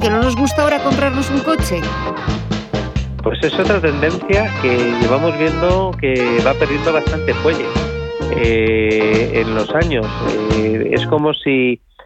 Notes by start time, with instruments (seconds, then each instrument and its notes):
0.00 fingered electric bass F2, honky-tonk piano D#4 G4 A4 C5, lead electric guitar G#5
0.14 lead electric guitar F5
0.22 fingered electric bass F1, lead electric guitar C6, kick, closed hi-hat
0.37 lead electric guitar G#5
0.44 muted overdriven electric guitar stroke
0.50 lead electric guitar D#5
0.59 lead electric guitar C5
0.68 honky-tonk piano A4 C5, lead electric guitar F5, closed hi-hat
0.78 overdriven electric guitar F3 A3 D#4 G4, honky-tonk piano D#4 G4 A4 C5
0.90 fingered electric bass F1, muted overdriven electric guitar stroke, snare, closed hi-hat
0.95 lead electric guitar C5
1.13 overdriven electric guitar F3 A3 D#4 G4
1.36 honky-tonk piano A4 C5, closed hi-hat
1.48 honky-tonk piano D#4 G4 A4 C5, muted overdriven electric guitar stroke
1.59 fingered electric bass C2, muted overdriven electric guitar stroke, kick, snare
1.82 overdriven electric guitar F3 A3 D#4 G4, snare
2.06 honky-tonk piano D#4 G4 A4 C5
2.17 overdriven electric guitar F3 A3 D#4 G4
2.28 fingered electric bass A1, kick, snare
2.51 snare
2.73 fingered electric bass B1, honky-tonk piano D#4 G4 A4 C5, snare
2.96 fingered electric bass C2, kick, closed hi-hat
3.19 muted overdriven electric guitar stroke
3.41 honky-tonk piano G4 A#4, snare, closed hi-hat
3.52 overdriven electric guitar C3 A#3 D4 E4, honky-tonk piano D4 E4 G4 A#4
3.64 fingered electric bass E2, muted overdriven electric guitar stroke, snare, closed hi-hat
3.87 overdriven electric guitar C3 A#3 D4 E4
4.10 honky-tonk piano G4 A#4, closed hi-hat
4.21 honky-tonk piano D4 E4 G4 A#4, muted overdriven electric guitar stroke
4.32 fingered electric bass G2, lead electric guitar G5, muted overdriven electric guitar stroke, kick, snare, closed hi-hat
4.47 lead electric guitar C5
4.55 overdriven electric guitar C3 A#3 D4 E4, lead electric guitar A4
4.69 lead electric guitar G5
4.78 honky-tonk piano D4 E4 G4 A#4, lead electric guitar C5, closed hi-hat
4.89 overdriven electric guitar C3 A#3 D4 E4, lead electric guitar A4
5.01 fingered electric bass A2, lead electric guitar E4, kick, snare, closed hi-hat
5.47 fingered electric bass C2, honky-tonk piano D4 E4 G4 A#4, closed hi-hat
5.70 fingered electric bass A#1, kick, snare, closed hi-hat
5.93 muted overdriven electric guitar stroke
6.16 honky-tonk piano G#4 C5, lead electric guitar A#4, closed hi-hat
6.26 overdriven electric guitar A#3 D4 G#4 C5, honky-tonk piano D4 F4 G#4 C5
6.37 fingered electric bass A#1, muted overdriven electric guitar stroke, snare, closed hi-hat
6.60 overdriven electric guitar A#3 D4 G#4 C5
6.64 lead electric guitar G#4
6.84 honky-tonk piano G#4 C5, lead electric guitar A#4, closed hi-hat
6.95 honky-tonk piano D4 F4 G#4 D5, muted overdriven electric guitar stroke
7.06 fingered electric bass F2, muted overdriven electric guitar stroke, kick, snare, closed hi-hat
7.29 overdriven electric guitar A#3 D4 G#4 C5, lead electric guitar A#4
7.53 honky-tonk piano D4 F4 G#4 C5, snare, closed hi-hat
7.63 overdriven electric guitar A#3 D4 G#4 C5
7.75 fingered electric bass D2, kick, snare, closed hi-hat
8.20 fingered electric bass D#2, honky-tonk piano D4 F4 G#4 C5, closed hi-hat
8.44 fingered electric bass F1, kick, closed hi-hat
8.67 muted overdriven electric guitar stroke
8.88 honky-tonk piano A4 C5, closed hi-hat
8.99 overdriven electric guitar F3 A3 D#4 G4, honky-tonk piano D#4 G4 A4 C5
9.12 fingered electric bass A1, muted overdriven electric guitar stroke, snare, closed hi-hat
9.35 overdriven electric guitar F3 A3 D#4 G4
9.57 honky-tonk piano A4 C5, closed hi-hat
9.68 honky-tonk piano D#4 G4 A4 C5, muted overdriven electric guitar stroke
9.81 fingered electric bass A#1, muted overdriven electric guitar stroke, kick, closed hi-hat
10.03 overdriven electric guitar A#3 D4 G#4 C5
10.25 honky-tonk piano D4 F4 G#4 C5, snare, closed hi-hat
10.38 overdriven electric guitar A#3 D4 G#4 C5
10.50 fingered electric bass G2, kick, snare, closed hi-hat
10.95 fingered electric bass A#2, honky-tonk piano D4 F4 G#4 C5, closed hi-hat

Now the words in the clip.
¿Que no nos gusta ahora comprarnos un coche? Pues es otra tendencia que llevamos viendo que va perdiendo bastante fuelle eh, en los años. Eh, es como si